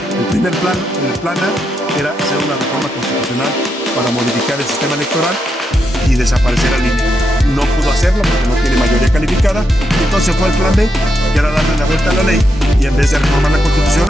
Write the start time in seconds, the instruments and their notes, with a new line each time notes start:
Already playing: string section F3 B3 D4 G4 D5, felt piano G3 D4 F4 B4, supersaw synth G3 D4 F4 B4 D5, harp D4 F4 G4 A4 B4, riser
0.10 felt piano G3 D4 F4 B4, harp G4, closed hi-hat
0.23 harp B4
0.32 kick, closed hi-hat
0.43 harp D4
0.53 supersaw synth G3 D4 F4 B4 D5, harp F4, snare, closed hi-hat
0.71 felt piano G3 D4 F4, supersaw synth G3 D4 F4 B4 D5, harp G4, kick, snare, closed hi-hat
0.76 felt piano D5
0.85 harp B4
0.95 closed hi-hat
1.06 harp D4
1.15 harp F4, kick, closed hi-hat
1.36 harp G4, snare, closed hi-hat
1.46 felt piano G3 D4 F4 B4, harp B4
1.57 kick, snare, closed hi-hat
1.69 harp D4
1.78 harp F4, closed hi-hat
1.89 snare
1.99 harp G4, kick, closed hi-hat
2.10 harp B4
2.19 supersaw synth G3 D4 F4 B4 D5, snare, closed hi-hat
2.31 harp D4
2.38 felt piano C3 A#3 E4, supersaw synth G3 C4 E4 A#4 D5, string section A#3 E4 C5, harp E4, kick, snare, closed hi-hat
2.42 felt piano D5
2.61 harp G4, snare, closed hi-hat
2.73 harp A#4
2.82 kick, snare, closed hi-hat
2.94 harp D4
3.03 harp E4, snare, closed hi-hat
3.13 felt piano C3 A#3 E4 D5
3.24 harp G4, kick, snare, closed hi-hat
3.35 harp A#4
3.43 felt piano C3 A#3 E4 D5, snare, closed hi-hat
3.56 harp D4
3.65 harp E4, kick, snare, closed hi-hat
3.86 supersaw synth G3 C4 E4 A#4 D5, harp G4, snare, closed hi-hat
3.98 harp A#4
4.05 felt piano C3 A#3 E4, supersaw synth G3 C4 E4 A#4 D5, kick, snare, closed hi-hat
4.09 felt piano E5
4.18 harp D4, snare
4.28 harp E4, snare, closed hi-hat
4.40 snare
4.49 harp G4, kick, snare, closed hi-hat
4.60 harp A#4, snare
4.69 snare, closed hi-hat
4.80 felt piano C3 A#3 E4 D5, harp D4, snare
4.90 harp E4, kick, snare, closed hi-hat
5.02 snare
5.10 felt piano C3 A#3 E4 D5, supersaw synth G3 C4 E4 A#4 C5, harp E5, snare, closed hi-hat
5.23 harp C5, snare
5.32 snare
5.46 snare
5.60 snare
5.74 sub bass F1, supersaw synth A3 E4 F4 C5 E5, harp E4, kick, closed hi-hat, crash, impact
5.95 harp F4, snare, closed hi-hat
6.06 harp A4, kick
6.15 closed hi-hat
6.27 harp C5
6.36 harp E4, muted trumpet C5, kick, open hi-hat
6.48 snare
6.57 harp F4, muted trumpet A4, snare, closed hi-hat
6.69 harp A4
6.78 muted trumpet A4, closed hi-hat
6.89 harp C5
6.99 harp E4, closed hi-hat
7.20 sub bass F1, supersaw synth A3 E4 F4 C5 E5, harp F4, closed hi-hat
7.31 harp A4
7.40 sub bass F1, supersaw synth A3 E4 F4 C5 E5, muted trumpet G4, kick, closed hi-hat
7.52 harp C5
7.61 harp E4, snare, closed hi-hat
7.82 harp F4, muted trumpet G4, closed hi-hat
7.94 harp A4
8.02 muted trumpet F4, kick, open hi-hat
8.14 muted trumpet F4, harp C5
8.23 harp E4, muted trumpet G4, snare, closed hi-hat
8.45 harp F4, closed hi-hat
8.56 muted trumpet F4, harp A4
8.66 closed hi-hat
8.77 harp C5, snare
8.86 sub bass F1, supersaw synth A3 E4 F4 C5 E5, harp E4, closed hi-hat
9.07 sub bass D1, supersaw synth A3 D4 F4 C5 E5, harp E4, kick, closed hi-hat
9.19 harp F4
9.28 snare, closed hi-hat
9.40 harp A4, kick
9.49 harp D4, closed hi-hat
9.69 harp E4, muted trumpet C5, kick, open hi-hat
9.81 harp F4, snare
9.90 muted trumpet A4, snare, closed hi-hat
10.02 harp A4
10.11 harp D4, muted trumpet A4, closed hi-hat
10.32 harp E4, closed hi-hat
10.44 harp F4
10.53 sub bass D1, supersaw synth A3 D4 F4 C5 E5, closed hi-hat
10.65 harp A4
10.74 sub bass D1, supersaw synth A3 D4 F4 C5 E5, harp D4, muted trumpet G4, kick, closed hi-hat
10.95 harp E4, snare, closed hi-hat
11.06 harp F4, muted trumpet A4
11.16 closed hi-hat
11.27 harp A4
11.36 harp D4, kick, open hi-hat
11.48 muted trumpet G4
11.57 harp E4, snare, closed hi-hat
11.69 harp F4
11.78 harp F4, closed hi-hat
11.89 muted trumpet C5, harp E5, snare
11.99 muted trumpet C5, closed hi-hat
12.10 harp F4, snare
12.19 sub bass D1, supersaw synth A3 D4 F4 C5 E5, harp A4, closed hi-hat
12.40 sub bass G1, supersaw synth G3 D4 F4 B4 D5, harp D4, kick, closed hi-hat, crash
12.61 harp F4, snare, closed hi-hat
12.73 harp G4, kick
12.82 closed hi-hat
12.94 harp B4
13.03 harp D4, muted trumpet B4, kick, open hi-hat
13.14 snare
13.23 harp F4, muted trumpet A4, snare, closed hi-hat
13.35 harp G4
13.44 muted trumpet A4, closed hi-hat
13.56 harp B4
13.65 harp D4, closed hi-hat
13.86 sub bass G1, supersaw synth G3 D4 F4 B4 D5, harp F4, closed hi-hat
13.98 harp G4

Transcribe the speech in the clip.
El primer plan, el plan A, era hacer una reforma constitucional para modificar el sistema electoral y desaparecer al INE. No pudo hacerlo porque no tiene mayoría calificada y entonces fue el plan B, que era darle la vuelta a la ley y en vez de reformar la constitución,